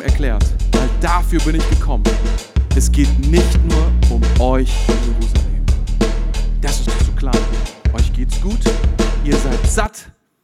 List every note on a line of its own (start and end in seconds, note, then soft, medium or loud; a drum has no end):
0.08 0.56 F1 loud
0.08 kick loud
0.08 closed hi-hat medium
0.41 kick medium
0.41 closed hi-hat medium
0.59 1.04 F1 medium
0.59 closed hi-hat soft
0.73 snare loud
0.73 closed hi-hat medium
1.07 2.36 F1 loud
1.07 closed hi-hat medium
1.39 closed hi-hat medium
1.59 snare soft
1.72 kick medium
1.72 closed hi-hat medium
2.05 snare loud
2.05 closed hi-hat medium
2.24 snare soft
2.38 closed hi-hat medium
2.56 kick loud
2.71 3.19 A#1 loud
2.71 kick loud
2.71 closed hi-hat medium
3.04 closed hi-hat medium
3.23 3.68 A#1 medium
3.23 closed hi-hat soft
3.36 snare loud
3.36 closed hi-hat loud
3.55 kick loud
3.70 4.34 A#1 loud
3.70 snare medium
3.70 closed hi-hat medium
4.03 kick loud
4.03 closed hi-hat medium
4.22 snare soft
4.36 5.33 F1 loud
4.36 kick loud
4.36 closed hi-hat medium
4.69 open hi-hat medium
4.89 snare loud
5.03 closed hi-hat medium
5.21 closed hi-hat soft
5.35 5.84 D#1 loud
5.35 kick loud
5.35 closed hi-hat medium
5.68 kick loud
5.68 closed hi-hat medium
5.87 6.32 D#1 medium
5.87 closed hi-hat soft
6.01 snare loud
6.01 closed hi-hat medium
6.34 7.64 D#1 loud
6.34 closed hi-hat medium
6.67 closed hi-hat loud
6.87 snare soft
6.99 kick medium
6.99 closed hi-hat medium
7.33 snare loud
7.33 closed hi-hat loud
7.52 snare soft
7.66 closed hi-hat medium
7.85 kick medium
7.98 8.47 D#1 loud
7.98 kick loud
7.98 closed hi-hat medium
8.32 closed hi-hat medium
8.50 8.95 D#1 medium
8.50 closed hi-hat soft
8.66 snare loud
8.66 closed hi-hat loud
8.84 kick medium
8.99 9.31 D#1 loud
8.99 snare loud
8.99 closed hi-hat medium
9.32 9.86 D#1 medium
9.32 snare loud
9.32 closed hi-hat medium
9.51 snare soft
9.64 kick medium
9.64 closed hi-hat medium